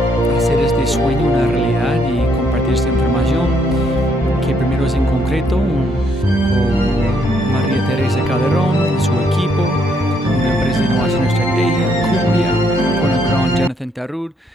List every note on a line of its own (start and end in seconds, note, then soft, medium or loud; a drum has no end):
0.00 2.19 A#1 medium
0.00 2.19 A#2 medium
0.00 2.03 F3 medium
0.00 2.15 F3 medium
0.00 2.20 F3 medium
0.00 2.03 D4 medium
0.00 2.20 F4 medium
0.00 2.15 A#4 medium
0.00 2.19 A#4 medium
0.00 0.18 C5 medium
0.00 2.16 D5 medium
0.00 2.19 D5 medium
0.00 2.15 F5 medium
0.00 0.17 C6 medium
0.17 0.33 A#2 medium
0.17 0.33 A#3 medium
0.17 0.93 A#4 loud
0.17 0.94 A#5 medium
0.43 0.58 A#2 medium
0.68 0.84 A#2 medium
0.68 0.83 A#4 medium
0.92 1.08 A#2 medium
0.92 1.09 A#3 medium
0.92 1.18 G4 medium
0.92 1.18 G5 medium
1.19 1.34 A#2 medium
1.19 2.20 F4 medium
1.19 1.34 A#4 medium
1.19 2.18 F5 medium
1.44 1.59 A#2 medium
1.44 1.59 D4 medium
1.68 1.84 A#2 medium
1.68 1.84 A#3 medium
1.94 2.10 A#2 medium
1.94 2.09 A#4 medium
2.18 2.34 C2 medium
2.18 5.99 C2 medium
2.18 2.34 C3 medium
2.18 5.99 C3 medium
2.18 4.17 E3 medium
2.18 4.22 E3 medium
2.18 2.68 C4 medium
2.18 6.03 C4 medium
2.18 6.23 C4 medium
2.18 5.98 C4 medium
2.18 4.17 G4 medium
2.18 4.22 G4 medium
2.18 2.69 C5 medium
2.18 6.23 C5 medium
2.18 5.99 C5 medium
2.18 4.17 E5 medium
2.45 2.60 C2 medium
2.68 2.85 C2 medium
2.68 2.85 C4 medium
2.68 3.19 G4 medium
2.68 3.19 G5 medium
2.94 3.10 C2 medium
2.94 3.10 C3 medium
3.20 3.36 C2 medium
3.20 3.35 C4 medium
3.20 3.70 E4 medium
3.20 3.71 E5 medium
3.45 3.60 C2 medium
3.45 3.60 E3 medium
3.70 3.86 C2 medium
3.70 3.85 C3 medium
3.70 4.08 C4 medium
3.70 4.09 C5 medium
3.95 4.11 C2 medium
3.95 4.11 C4 medium
4.09 4.22 A#3 medium
4.09 4.21 A#4 medium
4.19 4.36 C2 medium
4.19 6.22 F3 medium
4.19 4.36 F3 medium
4.19 5.95 F3 soft
4.19 5.98 A3 medium
4.19 6.23 F4 medium
4.19 5.99 F4 soft
4.19 5.95 A4 medium
4.19 6.03 F5 medium
4.19 reverse cymbal medium
4.47 4.62 C2 medium
4.72 4.87 C2 medium
4.72 4.87 F4 medium
4.96 5.12 C2 medium
4.96 5.11 F3 medium
5.22 5.37 C2 medium
5.22 5.37 F4 medium
5.47 5.62 C2 medium
5.47 5.63 A3 medium
5.73 5.88 C2 medium
5.73 5.88 F3 medium
5.98 6.13 C2 medium
5.98 6.13 F4 medium
6.21 6.38 G2 medium
6.21 10.22 G2 medium
6.21 10.22 A#2 medium
6.21 10.21 D3 medium
6.21 10.22 D3 medium
6.21 10.22 G3 medium
6.21 6.38 G3 medium
6.21 6.70 G3 medium
6.21 10.22 D4 medium
6.21 10.21 G4 medium
6.21 10.22 G4 medium
6.21 10.22 A#4 medium
6.21 10.22 D5 medium
6.21 10.22 A#5 medium
6.21 6.70 G6 medium
6.21 sub drop medium
6.48 6.63 G2 medium
6.48 6.64 A#3 medium
6.73 6.99 F3 medium
6.73 6.88 G3 medium
6.73 6.89 D4 medium
6.73 6.99 F6 medium
6.99 7.14 G2 medium
6.99 7.11 E3 medium
6.99 7.14 A#3 medium
6.99 7.11 E6 medium
7.11 7.24 D3 medium
7.11 7.24 D6 medium
7.23 7.39 G2 medium
7.23 7.39 G3 medium
7.23 7.74 A3 medium
7.23 7.74 A6 medium
7.49 7.64 G2 medium
7.49 7.64 G4 medium
7.73 7.90 G2 medium
7.73 7.99 G3 medium
7.73 7.89 A#3 medium
7.73 7.99 G6 medium
7.99 8.15 G2 medium
7.99 8.12 F3 medium
7.99 8.15 A#3 medium
7.99 8.12 F6 medium
8.12 8.25 E3 medium
8.12 8.25 E6 medium
8.24 8.40 G2 loud
8.24 8.76 D3 medium
8.24 8.40 G3 medium
8.24 8.75 D6 medium
8.50 8.66 G2 medium
8.50 8.65 A#3 medium
8.73 9.00 E3 medium
8.73 8.90 G3 medium
8.73 8.90 D4 medium
8.73 8.99 E6 medium
8.99 9.16 G2 medium
8.99 9.13 D3 medium
8.99 9.16 A#3 medium
8.99 9.12 D6 medium
9.12 9.26 E3 medium
9.12 9.25 E6 medium
9.24 9.41 G2 loud
9.24 10.26 D3 medium
9.24 9.40 G3 loud
9.24 10.26 D6 loud
9.50 9.65 G2 medium
9.50 9.66 G4 medium
9.75 9.91 G2 medium
9.75 9.90 A#3 medium
10.00 10.16 G2 medium
10.00 10.15 A#3 medium
10.25 13.68 A1 medium
10.25 10.41 A2 loud
10.25 13.68 C3 medium
10.25 10.40 F3 loud
10.25 13.68 F3 medium
10.25 10.75 A3 medium
10.25 13.68 C4 medium
10.25 13.68 F4 medium
10.25 13.68 A4 medium
10.25 13.68 C5 medium
10.25 13.68 F5 medium
10.25 10.76 A6 loud
10.50 10.66 A2 medium
10.50 10.66 A3 medium
10.75 11.02 G3 medium
10.75 10.91 A3 medium
10.75 10.91 C4 medium
10.75 11.02 G6 loud
10.99 11.17 A2 medium
10.99 11.14 F3 medium
10.99 11.16 A3 medium
10.99 11.13 F6 medium
11.12 11.27 E3 medium
11.12 11.26 E6 medium
11.25 11.42 A2 loud
11.25 11.42 F3 loud
11.25 11.77 C4 medium
11.25 11.75 C7 loud
11.51 11.67 A2 medium
11.51 11.67 F4 medium
11.77 11.93 A2 medium
11.77 11.93 A3 medium
11.77 12.03 A#3 medium
11.77 12.02 A#6 loud
12.01 12.18 A2 medium
12.01 12.17 A3 medium
12.01 12.15 A3 medium
12.01 12.14 A6 loud
12.15 12.28 G3 medium
12.15 12.28 G6 medium
12.26 12.43 A2 loud
12.26 12.42 F3 loud
12.26 12.78 F3 medium
12.26 12.77 F6 loud
12.52 12.68 A2 medium
12.52 12.67 A3 medium
12.77 13.03 G3 medium
12.77 12.93 A3 medium
12.77 12.93 C4 medium
12.77 13.04 G6 loud
13.03 13.19 A2 medium
13.03 13.16 F3 medium
13.03 13.18 A3 medium
13.03 13.15 F6 loud
13.15 13.28 G3 medium
13.15 13.28 G6 loud
13.28 13.44 A2 loud
13.28 13.44 F3 loud
13.28 13.68 F3 loud
13.28 13.68 F6 loud
13.54 13.68 A2 medium
13.54 13.68 F4 medium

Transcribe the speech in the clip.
hacer este sueño una realidad y compartir esta información. Que primero es en concreto con María Teresa Calderón en su equipo, una empresa de innovación y estrategia, Cumbia, con el gran Jonathan Tarud